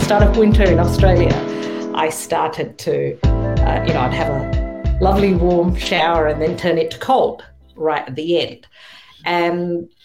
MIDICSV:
0, 0, Header, 1, 6, 480
1, 0, Start_track
1, 0, Key_signature, 0, "minor"
1, 0, Tempo, 645161
1, 488, Time_signature, 4, 2, 24, 8
1, 7234, End_track
2, 0, Start_track
2, 0, Title_t, "Flute"
2, 0, Program_c, 0, 73
2, 2543, Note_on_c, 0, 74, 77
2, 2637, Note_off_c, 0, 74, 0
2, 2656, Note_on_c, 0, 76, 97
2, 3959, Note_off_c, 0, 76, 0
2, 4466, Note_on_c, 0, 74, 77
2, 4559, Note_off_c, 0, 74, 0
2, 4568, Note_on_c, 0, 76, 106
2, 5738, Note_off_c, 0, 76, 0
2, 7234, End_track
3, 0, Start_track
3, 0, Title_t, "Grand piano"
3, 0, Program_c, 1, 0
3, 0, Note_on_c, 1, 55, 100
3, 0, Note_on_c, 1, 57, 88
3, 0, Note_on_c, 1, 59, 94
3, 0, Note_on_c, 1, 65, 112
3, 446, Note_off_c, 1, 55, 0
3, 447, Note_off_c, 1, 57, 0
3, 448, Note_off_c, 1, 59, 0
3, 449, Note_off_c, 1, 65, 0
3, 482, Note_on_c, 1, 56, 97
3, 484, Note_on_c, 1, 59, 87
3, 485, Note_on_c, 1, 62, 88
3, 487, Note_on_c, 1, 64, 107
3, 829, Note_off_c, 1, 56, 0
3, 830, Note_off_c, 1, 59, 0
3, 831, Note_off_c, 1, 62, 0
3, 832, Note_off_c, 1, 64, 0
3, 870, Note_on_c, 1, 56, 99
3, 872, Note_on_c, 1, 59, 90
3, 874, Note_on_c, 1, 62, 88
3, 876, Note_on_c, 1, 64, 104
3, 952, Note_off_c, 1, 56, 0
3, 955, Note_off_c, 1, 59, 0
3, 957, Note_off_c, 1, 62, 0
3, 959, Note_off_c, 1, 64, 0
3, 964, Note_on_c, 1, 56, 109
3, 966, Note_on_c, 1, 59, 86
3, 968, Note_on_c, 1, 62, 90
3, 970, Note_on_c, 1, 64, 112
3, 1446, Note_off_c, 1, 56, 0
3, 1447, Note_off_c, 1, 59, 0
3, 1448, Note_off_c, 1, 62, 0
3, 1449, Note_off_c, 1, 64, 0
3, 2400, Note_on_c, 1, 55, 92
3, 2403, Note_on_c, 1, 57, 82
3, 2405, Note_on_c, 1, 60, 86
3, 2407, Note_on_c, 1, 64, 101
3, 2748, Note_off_c, 1, 55, 0
3, 2750, Note_off_c, 1, 57, 0
3, 2751, Note_off_c, 1, 60, 0
3, 2752, Note_off_c, 1, 64, 0
3, 2780, Note_on_c, 1, 55, 90
3, 2782, Note_on_c, 1, 57, 80
3, 2783, Note_on_c, 1, 60, 83
3, 2786, Note_on_c, 1, 64, 109
3, 2868, Note_off_c, 1, 55, 0
3, 2869, Note_off_c, 1, 57, 0
3, 2871, Note_off_c, 1, 60, 0
3, 2874, Note_off_c, 1, 64, 0
3, 2879, Note_on_c, 1, 55, 92
3, 2880, Note_on_c, 1, 57, 91
3, 2882, Note_on_c, 1, 60, 87
3, 2885, Note_on_c, 1, 64, 107
3, 3554, Note_off_c, 1, 55, 0
3, 3555, Note_off_c, 1, 57, 0
3, 3556, Note_off_c, 1, 60, 0
3, 3557, Note_off_c, 1, 64, 0
3, 3733, Note_on_c, 1, 55, 88
3, 3735, Note_on_c, 1, 57, 80
3, 3737, Note_on_c, 1, 60, 82
3, 3739, Note_on_c, 1, 64, 102
3, 4281, Note_off_c, 1, 55, 0
3, 4282, Note_off_c, 1, 57, 0
3, 4283, Note_off_c, 1, 60, 0
3, 4284, Note_off_c, 1, 64, 0
3, 4323, Note_on_c, 1, 55, 90
3, 4325, Note_on_c, 1, 57, 75
3, 4327, Note_on_c, 1, 60, 84
3, 4329, Note_on_c, 1, 64, 92
3, 4670, Note_off_c, 1, 55, 0
3, 4671, Note_off_c, 1, 57, 0
3, 4672, Note_off_c, 1, 60, 0
3, 4673, Note_off_c, 1, 64, 0
3, 4714, Note_on_c, 1, 55, 87
3, 4716, Note_on_c, 1, 57, 89
3, 4718, Note_on_c, 1, 60, 92
3, 4721, Note_on_c, 1, 64, 115
3, 4787, Note_off_c, 1, 55, 0
3, 4789, Note_off_c, 1, 57, 0
3, 4791, Note_off_c, 1, 60, 0
3, 4793, Note_off_c, 1, 64, 0
3, 4799, Note_on_c, 1, 55, 94
3, 4801, Note_on_c, 1, 57, 95
3, 4803, Note_on_c, 1, 60, 89
3, 4804, Note_on_c, 1, 64, 110
3, 5474, Note_off_c, 1, 55, 0
3, 5475, Note_off_c, 1, 57, 0
3, 5476, Note_off_c, 1, 60, 0
3, 5477, Note_off_c, 1, 64, 0
3, 5656, Note_on_c, 1, 55, 84
3, 5658, Note_on_c, 1, 57, 77
3, 5661, Note_on_c, 1, 60, 86
3, 5662, Note_on_c, 1, 64, 103
3, 6097, Note_off_c, 1, 55, 0
3, 6098, Note_off_c, 1, 57, 0
3, 6099, Note_off_c, 1, 60, 0
3, 6100, Note_off_c, 1, 64, 0
3, 7234, End_track
4, 0, Start_track
4, 0, Title_t, "Upright bass"
4, 0, Program_c, 2, 32
4, 493, Note_on_c, 2, 28, 104
4, 698, Note_off_c, 2, 28, 0
4, 736, Note_on_c, 2, 28, 106
4, 940, Note_off_c, 2, 28, 0
4, 2412, Note_on_c, 2, 33, 103
4, 3340, Note_off_c, 2, 33, 0
4, 3607, Note_on_c, 2, 36, 90
4, 3814, Note_off_c, 2, 36, 0
4, 4573, Note_on_c, 2, 33, 95
4, 4778, Note_off_c, 2, 33, 0
4, 5534, Note_on_c, 2, 36, 94
4, 5857, Note_off_c, 2, 36, 0
4, 7234, End_track
5, 0, Start_track
5, 0, Title_t, "Muted upright bass strokes"
5, 5430, Note_on_c, 9, 29, 45
5, 5505, Note_off_c, 9, 29, 0
5, 7234, End_track
6, 0, Start_track
6, 0, Title_t, "Drums"
6, 2, Note_on_c, 9, 42, 97
6, 7, Note_on_c, 9, 82, 71
6, 16, Note_on_c, 9, 38, 118
6, 77, Note_off_c, 9, 42, 0
6, 81, Note_off_c, 9, 82, 0
6, 91, Note_off_c, 9, 38, 0
6, 145, Note_on_c, 9, 82, 52
6, 146, Note_on_c, 9, 36, 112
6, 219, Note_off_c, 9, 82, 0
6, 221, Note_off_c, 9, 36, 0
6, 253, Note_on_c, 9, 42, 81
6, 328, Note_off_c, 9, 42, 0
6, 387, Note_on_c, 9, 36, 99
6, 394, Note_on_c, 9, 82, 41
6, 461, Note_off_c, 9, 36, 0
6, 468, Note_off_c, 9, 82, 0
6, 489, Note_on_c, 9, 42, 112
6, 489, Note_on_c, 9, 82, 71
6, 564, Note_off_c, 9, 42, 0
6, 564, Note_off_c, 9, 82, 0
6, 624, Note_on_c, 9, 82, 49
6, 698, Note_off_c, 9, 82, 0
6, 726, Note_on_c, 9, 82, 54
6, 734, Note_on_c, 9, 36, 94
6, 734, Note_on_c, 9, 42, 77
6, 800, Note_off_c, 9, 82, 0
6, 808, Note_off_c, 9, 36, 0
6, 808, Note_off_c, 9, 42, 0
6, 863, Note_on_c, 9, 82, 54
6, 937, Note_off_c, 9, 82, 0
6, 968, Note_on_c, 9, 82, 69
6, 969, Note_on_c, 9, 42, 90
6, 971, Note_on_c, 9, 38, 113
6, 1042, Note_off_c, 9, 82, 0
6, 1044, Note_off_c, 9, 42, 0
6, 1046, Note_off_c, 9, 38, 0
6, 1102, Note_on_c, 9, 82, 55
6, 1176, Note_off_c, 9, 82, 0
6, 1207, Note_on_c, 9, 82, 60
6, 1212, Note_on_c, 9, 42, 83
6, 1281, Note_off_c, 9, 82, 0
6, 1286, Note_off_c, 9, 42, 0
6, 1346, Note_on_c, 9, 82, 54
6, 1420, Note_off_c, 9, 82, 0
6, 2410, Note_on_c, 9, 36, 124
6, 2410, Note_on_c, 9, 42, 112
6, 2484, Note_off_c, 9, 36, 0
6, 2484, Note_off_c, 9, 42, 0
6, 2654, Note_on_c, 9, 42, 74
6, 2655, Note_on_c, 9, 36, 95
6, 2729, Note_off_c, 9, 36, 0
6, 2729, Note_off_c, 9, 42, 0
6, 2890, Note_on_c, 9, 42, 86
6, 2892, Note_on_c, 9, 38, 105
6, 2964, Note_off_c, 9, 42, 0
6, 2966, Note_off_c, 9, 38, 0
6, 3131, Note_on_c, 9, 42, 77
6, 3205, Note_off_c, 9, 42, 0
6, 3369, Note_on_c, 9, 36, 91
6, 3370, Note_on_c, 9, 42, 96
6, 3443, Note_off_c, 9, 36, 0
6, 3445, Note_off_c, 9, 42, 0
6, 3604, Note_on_c, 9, 36, 86
6, 3614, Note_on_c, 9, 42, 72
6, 3679, Note_off_c, 9, 36, 0
6, 3688, Note_off_c, 9, 42, 0
6, 3843, Note_on_c, 9, 42, 97
6, 3857, Note_on_c, 9, 38, 112
6, 3918, Note_off_c, 9, 42, 0
6, 3931, Note_off_c, 9, 38, 0
6, 3987, Note_on_c, 9, 36, 106
6, 4062, Note_off_c, 9, 36, 0
6, 4095, Note_on_c, 9, 42, 76
6, 4169, Note_off_c, 9, 42, 0
6, 4228, Note_on_c, 9, 36, 97
6, 4302, Note_off_c, 9, 36, 0
6, 4330, Note_on_c, 9, 42, 109
6, 4404, Note_off_c, 9, 42, 0
6, 4575, Note_on_c, 9, 42, 72
6, 4649, Note_off_c, 9, 42, 0
6, 4810, Note_on_c, 9, 42, 84
6, 4811, Note_on_c, 9, 38, 104
6, 4884, Note_off_c, 9, 42, 0
6, 4886, Note_off_c, 9, 38, 0
6, 5051, Note_on_c, 9, 42, 77
6, 5126, Note_off_c, 9, 42, 0
6, 5290, Note_on_c, 9, 42, 95
6, 5364, Note_off_c, 9, 42, 0
6, 5533, Note_on_c, 9, 42, 67
6, 5608, Note_off_c, 9, 42, 0
6, 5763, Note_on_c, 9, 42, 92
6, 5777, Note_on_c, 9, 38, 113
6, 5837, Note_off_c, 9, 42, 0
6, 5851, Note_off_c, 9, 38, 0
6, 6013, Note_on_c, 9, 42, 75
6, 6088, Note_off_c, 9, 42, 0
6, 7234, End_track
0, 0, End_of_file